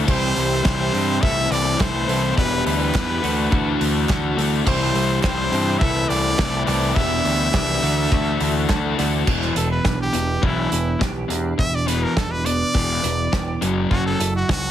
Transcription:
Already playing: E6
0.05 C2 C3 E3 G3 C4 E4 G4 E5 G5, kick, crash
0.10 C5
0.36 C2, open hi-hat
0.63 C2 C3 E3 G3 C4 E4 G4 C5, kick, snare, clap
0.92 G2 C3 E3 G3 C4 E4 G4, open hi-hat
1.21 C2 C3 E3 A3 C4 E4 A4 B4 E5 A5 B5, kick
1.51 C2 D5, open hi-hat
1.77 C2 C3 E3 A3 C4 E4 A4 C5, kick, snare, clap
1.82 B4
2.07 C2 C3 E3 A3 C4 E4 A4 B4, open hi-hat
2.35 E1 E2 B2 E3 G3 B3 D4 E4 G4 B4 D5 G5, kick
2.66 D2 B4, open hi-hat
2.93 E2 B2 E3 G3 B3 D4 E4 G4, kick, snare, clap
3.21 D2 D3 E3 A3 D4 F#4 D5 F#5 A5, open hi-hat
3.50 D2 D3 E3 A3 D4 F#4, kick
3.81 D2, open hi-hat
4.08 D2 D3 E3 A3 D4 F#4, kick, snare, clap
4.37 D2 D3 E3 A3 D4 F#4, snare, open hi-hat
4.65 C2 C3 E3 G3 C4 E4 G4 C5 E5 G5 E6, kick, crash
4.95 C2, open hi-hat
5.22 C2 C3 E3 G3 C4 E4 G4 C5, kick, snare, clap
5.51 G2 C3 E3 G3 C4 E4 G4, open hi-hat
5.79 C2 C3 E3 A3 C4 E4 A4 E5 A5 B5, kick
5.83 B4
6.09 C2 D5, open hi-hat
6.38 C2 C3 E3 A3 C4 E4 A4 B4, kick, snare, clap
6.66 C2 C3 E3 A3 C4 E4 A4 B4 D5, snare, open hi-hat
6.93 E1 E2 B2 E3 G3 B3 D4 E4 G4 D5 E5 G5 B5 E6, kick
7.25 D2, open hi-hat
7.53 C2 E2 B2 E3 G3 B3 D4 E4 G4, kick, snare, clap
7.82 D2 D3 E3 A3 D4 F#4 F#5 A5, open hi-hat
8.11 D2 D3 E3 A3 D4 F#4, kick
8.40 D2, open hi-hat
8.69 D2 D3 E3 A3 D4 F#4, kick, snare, clap
8.98 D2 D3 E3 A3 D4 F#4, snare, open hi-hat
9.26 E1 E2 B2 E3, kick, crash
9.42 snare
9.55 E1 E2 B2 B3 A4, closed hi-hat
9.72 B4
9.84 B1 E2 B2 D4, kick, snare
10.02 G4
10.13 E1 E2 B2 B3, closed hi-hat
10.42 B1 E2 B2 E3 E4, kick
10.70 E1 E2 B2 B3, closed hi-hat
10.99 B1 E2 B2 G4, kick, snare
11.28 E2 B2 D4, closed hi-hat
11.58 E1 E2 B2 E3 E5, kick
11.75 D5
11.86 E2 B2 E3 B3 B4, closed hi-hat
12.03 A#4
12.15 E1 E2 B2 D4 A4, kick, snare
12.32 B4
12.45 E2 B2 B3 D5, closed hi-hat
12.74 E1 E2 B2 E3, kick
13.03 E1 E2 B2 B3, closed hi-hat
13.32 E1 E2 B2 G4, kick, snare
13.61 F#1 F#2 C#3 F#3, closed hi-hat
13.90 F#1 F#2 C#3 F#3 F#4, kick
14.06 A4
14.20 F#1 F#2 C#3 E4, closed hi-hat
14.36 F#4
14.49 C#2 F#2 C#3 F#4, kick, snare

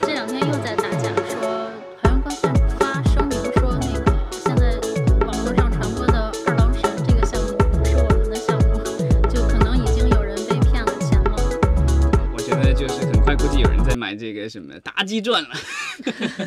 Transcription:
Already playing: F#4 C#5 G#5, riser
0.03 A3 C#4 E4 G#4 C#5, cross-stick, closed hi-hat, shaker
0.16 closed hi-hat
0.28 A4, shaker
0.42 A3 C#4 E4 G#4 C#5, cross-stick, closed hi-hat, mid tom, shaker
0.53 A3 C#4 E4 G#4 C#5, closed hi-hat, shaker
0.67 closed hi-hat
0.78 A4, cross-stick, shaker
0.92 A3 C#4 E4 G#4 C#5, closed hi-hat, mid tom, shaker
1.04 A3 C#4 E4 G#4 A4 C#5, closed hi-hat, shaker
1.17 C#5, cross-stick, closed hi-hat
1.29 A3 C#4 E4 G#4 A4 C#5, shaker
1.43 C#5, closed hi-hat, shaker
2.05 F#1 A3 C#4 E4 F#4 G#4 C#5 F#5, kick, cross-stick, closed hi-hat, shaker
2.30 F#5, open hi-hat, shaker
2.43 A3 C#4 E4 G#4 B4, cross-stick, closed hi-hat, mid tom, shaker
2.55 C#5, kick, closed hi-hat, shaker
2.70 shaker
2.80 A3 C#4 E4 F#4 G#4 C#5, cross-stick, open hi-hat, shaker
2.94 closed hi-hat, mid tom, shaker
3.06 E1 A3 C#4 E4 G#4, kick, closed hi-hat, shaker
3.20 cross-stick
3.31 F#1 A3 C#4 E4 G#4 A4 B4, open hi-hat, shaker
3.44 B4 C#5, closed hi-hat, shaker
3.56 C#2 F#4, kick, cross-stick, closed hi-hat, shaker
3.70 A3 C#4 E4 G#4, mid tom, shaker
3.81 F#5, open hi-hat, shaker
3.95 B4, closed hi-hat, shaker
4.06 F#1 A3 C#4 E4 G#4 C#5, kick, cross-stick, closed hi-hat, shaker
4.32 F#4, open hi-hat, shaker
4.45 A3 C#4 E4 G#4, cross-stick, closed hi-hat, mid tom, shaker
4.57 B4, kick, closed hi-hat, shaker
4.71 shaker
4.82 A3 C#4 E4 G#4 A4, open hi-hat, shaker
4.96 C#5, closed hi-hat, mid tom, shaker
5.07 A1 A3 C#4 E4 F#4 G#4, kick, closed hi-hat, shaker
5.21 cross-stick
5.32 A3 C#4 E4 G#4 F#5, open hi-hat, shaker
5.46 F#1 B4, closed hi-hat, shaker
5.58 C#5, kick, cross-stick, closed hi-hat, shaker
5.71 A3 C#4 E4 G#4, mid tom, shaker
5.83 F#4, open hi-hat, shaker
5.96 C#2, closed hi-hat, shaker
6.08 F#1 A3 C#4 E4 G#4 E5, kick, cross-stick, closed hi-hat, shaker
6.33 A4, open hi-hat, shaker
6.46 A3 C#4 E4 G#4 C#5, cross-stick, closed hi-hat, mid tom, shaker
6.58 F#4, kick, closed hi-hat, shaker
6.73 shaker
6.83 A3 C#4 E4 G#4 C#5 F#5, cross-stick, open hi-hat, shaker
6.97 B4, closed hi-hat, mid tom, shaker
7.09 E1 A3 C#4 E4 G#4 C#5, kick, closed hi-hat, shaker
7.23 cross-stick
7.34 F#1 A3 C#4 E4 F#4 G#4 B4, open hi-hat, shaker
7.48 B4, closed hi-hat, shaker
7.60 C#2, kick, cross-stick, closed hi-hat, shaker
7.73 A3 C#4 E4 G#4, mid tom, shaker
7.84 A4, open hi-hat, shaker
7.98 C#5, closed hi-hat, shaker
8.10 F#1 A3 C#4 E4 F#4 G#4 A4, kick, cross-stick, closed hi-hat, shaker
8.23 A4, shaker
8.35 F#5, open hi-hat, shaker
8.48 A3 C#4 E4 G#4 B4, cross-stick, closed hi-hat, mid tom, shaker
8.60 C#5, kick, closed hi-hat, shaker
8.74 shaker
8.85 A3 C#4 E4 F#4 G#4, open hi-hat, shaker
8.99 B4, closed hi-hat, mid tom, shaker
9.11 A1 A3 C#4 E4 G#4, kick, closed hi-hat, shaker
9.24 cross-stick
9.36 A3 C#4 E4 G#4 A4, open hi-hat, shaker
9.49 F#1 C#5, closed hi-hat, shaker
9.60 A1 F#4, kick, cross-stick, closed hi-hat, shaker
9.75 A3 C#4 E4 G#4, mid tom, shaker
9.86 B1 A4 F#5, open hi-hat, shaker
9.99 A1 A4 B4, closed hi-hat, shaker
10.11 F#1 B3 C#4 E4 G#4 C#5 G#5 B5, kick, cross-stick, closed hi-hat, shaker
10.36 F#4, open hi-hat, shaker
10.50 B3 C#4 E4 G#4, cross-stick, closed hi-hat, mid tom, shaker
10.62 kick, closed hi-hat, shaker
10.76 shaker
10.87 B3 C#4 E4 G#4 C#5, cross-stick, open hi-hat, shaker
11.01 C#5, closed hi-hat, mid tom, shaker
11.12 E1 B3 C#4 E4 F#4 G#4, kick, closed hi-hat, shaker
11.26 cross-stick
11.37 F#1 B3 C#4 E4 G#4 B4 F#5, open hi-hat, shaker
11.51 B4, closed hi-hat, shaker
11.63 C#2 C#5, kick, cross-stick, closed hi-hat, shaker
11.76 B3 C#4 E4 G#4, mid tom, shaker
11.88 F#4, open hi-hat, shaker
12.02 closed hi-hat, shaker
12.13 F#1 B3 C#4 E4 G#4, kick, cross-stick, closed hi-hat, shaker
12.38 G#4, open hi-hat, shaker
12.52 B3 C#4 E4 G#4 C#5, cross-stick, closed hi-hat, mid tom, shaker
12.63 F#4 B4, kick, closed hi-hat, shaker
12.78 shaker
12.88 B3 C#4 E4 G#4 F#5, open hi-hat, shaker
13.02 B4, closed hi-hat, mid tom, shaker
13.14 F#1 B3 C#4 E4 G#4 C#5, kick, closed hi-hat, shaker
13.27 cross-stick
13.39 B3 C#4 E4 F#4 G#4, open hi-hat, shaker
13.53 F#1, closed hi-hat, shaker
13.64 kick, cross-stick, closed hi-hat, shaker
13.78 B3 C#4 E4 G#4, mid tom, shaker
13.90 G#4, open hi-hat, shaker

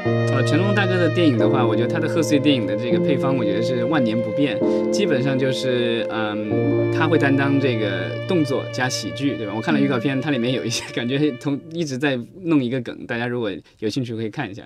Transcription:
0.02 A#2 D#5
1.37 A3 D#4 F4 C5
2.91 F3
4.61 A3 D#4 F4
6.51 A#2 D5
6.57 A#3
6.64 D4
6.71 F4
6.78 D5

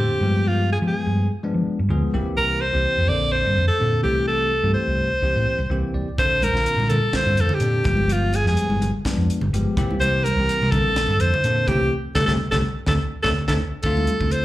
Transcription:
Already playing: G4
0.00 D3 A#3 C4 C5
0.20 G2 F3 G#3 B3 G4
0.48 F4
0.72 G#4
0.82 F3 G#3 B3 G#4
0.87 G#4
1.06 G2
1.43 F3 G#3 B3 D4
1.54 F3
1.66 muted fingered electric bass stroke
1.79 G2
1.89 D2 F3 G#3 B3 G#4
2.13 C2 E3 A#3 C4 G4
2.25 muted fingered electric bass stroke
2.37 C2 A#4
2.61 C5
2.73 C2 E3 A#3 C4 G4
2.98 F2
3.08 A#1 D3 A#3 C4 A4 D5
3.32 C5
3.46 G2
3.58 F2
3.68 A4, muted fingered electric bass stroke
3.80 A#2 D3 A#3 C4 A4
4.03 C2 E3 A3 C4 G4
4.28 A4
4.63 G2 E3 A3 C4 G4
4.74 C5
4.87 C2
5.22 C2 E3 A#3 C4 G4
5.35 A2
5.47 muted fingered electric bass stroke
5.58 C2
5.70 C2 E3 A#3 C4 G4 G5
5.94 C2 D5
6.06 muted fingered electric bass stroke
6.18 A#1 D3 A#3 C4 A4 C5, kick, closed hi-hat
6.42 A#4, closed hi-hat, high conga
6.53 A#1 D3 A#3 C4 F4, snare
6.66 closed hi-hat
6.77 A#2, high conga
6.90 A4, closed hi-hat, low conga
7.13 D3 A#3 C4 F4 C5, kick, snare, closed hi-hat, high conga
7.26 G2
7.37 F2 A4, closed hi-hat
7.49 muted fingered electric bass stroke, low conga
7.54 G4
7.60 A#2 D3 A#3 C4 D4, closed hi-hat
7.84 G1 F3 G#3 B3 G4, kick, closed hi-hat, low conga
7.97 high conga
8.09 F4, closed hi-hat
8.33 G#4, closed hi-hat, high conga
8.44 F2 F3 G3 G#3 B3 G#4, snare
8.57 closed hi-hat
8.69 G1, high conga
8.82 closed hi-hat, low conga
9.05 F3 G#3 B3 D4, kick, snare, closed hi-hat, high conga
9.17 F2
9.29 muted fingered electric bass stroke, closed hi-hat
9.41 G1, low conga
9.53 G1 F3 G#3 B3 G4, closed hi-hat
9.77 C2 E3 A#3 C4 G4, kick, closed hi-hat, low conga
9.91 high conga
10.00 C2 C5, closed hi-hat
10.24 A#4, closed hi-hat, high conga
10.37 C2 E3 A#3 C4 G4
10.49 closed hi-hat
10.62 C3, high conga
10.71 A#1 D3 A#3 C4 A4, kick, closed hi-hat, low conga
10.96 snare, closed hi-hat, high conga
11.08 G2
11.20 F2 C5, closed hi-hat
11.34 muted fingered electric bass stroke, low conga
11.44 A#2 D3 A#3 C4 A4, closed hi-hat
11.67 C2 E3 A3 C4 G4, kick, closed hi-hat, low conga
12.15 C2 G3 A3 C4 A4, kick, snare, low conga
12.26 C2 G3 A3 C4 A4, kick, snare, low conga
12.51 C2 G3 A3 C4 A4, kick, snare, low conga
12.86 D2 A3 C4 D4 A4, kick, snare, low conga
13.23 D2 A3 C4 D4 A4, kick, snare, low conga
13.48 D2 A3 C4 D4 A4, kick, snare, low conga
13.83 D2 D3 A3 C4 F4 A4, kick, closed hi-hat
13.97 high conga
14.07 closed hi-hat
14.20 D2 D3 A3 C4 F4, kick, low conga
14.31 C5, closed hi-hat

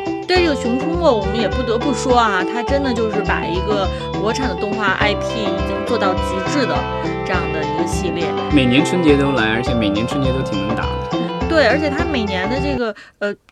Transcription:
Already playing: G4
0.05 E4, closed hi-hat, low conga, maracas
0.22 closed hi-hat
0.35 F2 C4 A4 C5, kick, cross-stick, closed hi-hat, muted conga, low agogo, maracas
0.64 G4 C5, closed hi-hat, maracas
0.81 F3 D4, cross-stick, closed hi-hat, low agogo
0.93 muted clean electric guitar stroke, kick, closed hi-hat, muted conga, high conga, maracas
1.10 D2 C4 A4
1.21 G4 B4, kick, closed hi-hat, high conga, maracas
1.39 D4, cross-stick, closed hi-hat, low agogo
1.51 C5, kick, closed hi-hat, muted conga, maracas
1.81 E4 A4 B4, cross-stick, closed hi-hat, muted conga, low agogo, maracas
1.97 closed hi-hat
2.09 C4 A4, kick, cross-stick, closed hi-hat, high conga, low agogo, maracas
2.27 G4
2.40 E4, closed hi-hat, maracas
2.55 A4, closed hi-hat
2.67 F2 C4 G4, kick, cross-stick, closed hi-hat, low agogo, maracas
2.84 B4
2.96 E4 C5, closed hi-hat, low conga, maracas
3.13 F3 D4 G4, cross-stick, closed hi-hat, low agogo
3.25 G4, kick, closed hi-hat, muted conga, high conga, maracas
3.42 D2 C4 A4
3.54 B4, kick, closed hi-hat, maracas
3.70 D4, cross-stick, closed hi-hat, low agogo
3.83 C5, kick, closed hi-hat, muted conga, maracas
4.01 B4
4.13 E4, cross-stick, closed hi-hat, muted conga, high conga, low agogo, maracas
4.29 A4, closed hi-hat, high conga
4.42 C4, kick, cross-stick, closed hi-hat, high conga, low agogo, maracas
4.58 G4, high conga
4.72 muted steel-string acoustic guitar stroke, snare, low conga, maracas
4.87 snare, low conga
5.00 C2 G3 D4 E4 C5 D5 E5, kick, cross-stick, muted conga, low agogo, maracas
5.29 C5, closed hi-hat, muted conga, maracas
5.45 G2 E4 D5, cross-stick, low agogo
5.58 C5, kick, high conga, maracas
5.76 C4
5.87 G2 E4 C5, closed hi-hat, maracas
6.04 D4, cross-stick, low agogo
6.17 B4, kick, muted conga, maracas
6.45 C3 E4 C5, cross-stick, closed hi-hat, high conga, low agogo, maracas
6.62 B4, maracas
6.75 C2 C4 A4, kick, cross-stick, low agogo, maracas
7.03 C4 E4 G4 A4, closed hi-hat, muted conga, high conga, maracas
7.33 C2 D4 G4, kick, cross-stick, muted conga, low agogo, maracas
7.62 A4, closed hi-hat, muted conga, maracas
7.78 G2 E4, cross-stick, low agogo
7.92 G4, kick, high conga, maracas
8.08 C4
8.20 G2 B3 G4, closed hi-hat, low conga, maracas
8.37 D4 C5, cross-stick, low agogo
8.50 C4 G4, kick, muted conga, high conga, maracas
8.78 C3 E4 A4, cross-stick, closed hi-hat, low agogo
8.95 B4, maracas
9.08 C2 C4 C5, kick, cross-stick, high conga, low conga, low agogo, maracas
9.26 A4
9.37 E4, closed hi-hat, muted conga, maracas
9.55 G4
9.66 F2 C4 A4 D5 F5 G5, kick, cross-stick, muted conga, low agogo, maracas
9.95 C5, closed hi-hat, muted conga, maracas
10.11 C2 D4 D5, cross-stick, low agogo
10.24 C5, kick, high conga, maracas
10.41 C4
10.52 C2 C5, closed hi-hat, maracas
10.69 D4, cross-stick, low agogo
10.82 B4, kick, muted conga, maracas
11.11 F3 E4 C5, cross-stick, closed hi-hat, high conga, low agogo, maracas
11.28 B4, maracas
11.40 F2 C4 A4, kick, cross-stick, low agogo, maracas
11.70 E4 G4, closed hi-hat, muted conga, high conga, maracas
11.98 F2 C4 G4 A5, kick, cross-stick, low agogo, maracas
12.27 A4, closed hi-hat, muted conga, maracas
12.44 C2 D4, cross-stick, low agogo
12.56 G4, kick, high conga, maracas
12.74 C4

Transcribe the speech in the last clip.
对这个《熊出没》，我们也不得不说啊，它真的就是把一个国产的动画 IP 已经做到极致的 这样的一个系列。每年春节都来，而且每年春节都挺能打的。对，而且它每年的这个呃